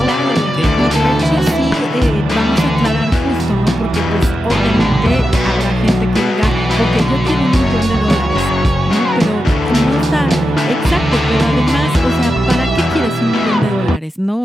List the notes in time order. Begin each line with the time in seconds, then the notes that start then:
Already playing: C#3 F#3 C#4 D5
0.07 F#2 C#3 F#3 B3, closed hi-hat
0.36 F#2 C#3 F#3, snare, closed hi-hat
0.63 D2 D3 E3 A3, kick, closed hi-hat
0.90 D2 D3 E3 A3, closed hi-hat
0.96 A4
1.04 D2
1.18 D3 E3, closed hi-hat
1.23 E4
1.38 F#4
1.46 D3 E3, snare, closed hi-hat
1.52 E4
1.72 D3 E3 A3, closed hi-hat
2.01 D2 D3 E3 D4, kick, closed hi-hat
2.29 D3 E3 A3 D5 G5, closed hi-hat
2.56 D3 E3 A4 D5, snare, closed hi-hat
2.84 D3 E3 A3 E5, closed hi-hat
3.11 E2 B2 E3, kick, closed hi-hat
3.39 E2 B2 G3, closed hi-hat
3.52 B1
3.67 E2 B2 E3, snare, closed hi-hat
3.93 E2 B2 E3 G3, closed hi-hat
4.07 E2
4.22 E2 B2 E4, kick, closed hi-hat
4.50 G1 E2 B2 E3 B3 D5 G5, closed hi-hat
4.76 A1 E2 B2 G3 A4, snare
4.80 D5
4.92 high tom
5.04 B1 E2 B2 B3 E5, mid tom
5.19 floor tom
5.32 B1 B2 F#3 B3 F#4 A4 D5, kick, closed hi-hat, crash
5.46 B1, snare
5.60 B2 F#3, closed hi-hat
5.88 B2 F#3, snare, closed hi-hat
6.15 B2 F#3 B3, closed hi-hat
6.43 B1 B2 F#3 D4 B4 E5, kick, closed hi-hat
6.70 B2 F#3 A3 B3 B4 E5, closed hi-hat
6.98 B2 F#3 A4 D5, snare, closed hi-hat
7.26 B2 F#3 A3 A4 D5, closed hi-hat
7.52 F#1 F#2 C#3 F#3 B4 C#5, kick, closed hi-hat
7.69 snare
7.80 F#2 C#3 F#3, closed hi-hat
7.94 C#2
8.08 F#2 C#3, snare, closed hi-hat
8.35 F#1 F#2 C#3 F#3, closed hi-hat
8.50 F#1
8.63 F#1 F#2 C#3 C#4, kick, closed hi-hat
8.90 F#2 C#3 F#3 B3, closed hi-hat
9.17 F#2 C#3 F#3, closed hi-hat
9.21 snare
9.43 D2 D3 E3 A3 D4 A4 E5
9.47 D3, kick, closed hi-hat
9.73 D2 D3 E3 A3, closed hi-hat
9.87 D2, snare
10.01 D3 E3, closed hi-hat
10.28 D3 E3, snare, closed hi-hat
10.56 D3 E3 A3, closed hi-hat
10.84 D2 D3 E3 D4 C5 E5, kick, closed hi-hat
11.11 D3 E3 A3 C5 E5, closed hi-hat
11.38 D3 E3 A4 D5, snare, closed hi-hat
11.67 D3 E3 A3 A4 D5, closed hi-hat
11.95 E2 B2 E3 B3 G4 E5, kick, closed hi-hat
12.23 E2 B2 G3, closed hi-hat
12.36 B1
12.50 E2 B2 E3, snare, closed hi-hat
12.78 E2 B2 E3 G3, closed hi-hat
12.91 E2
13.04 E2 B2 E4
13.33 E2 B2 E3 B3
13.61 E2 B2 G3, high tom
13.88 E2 B2 B3, mid tom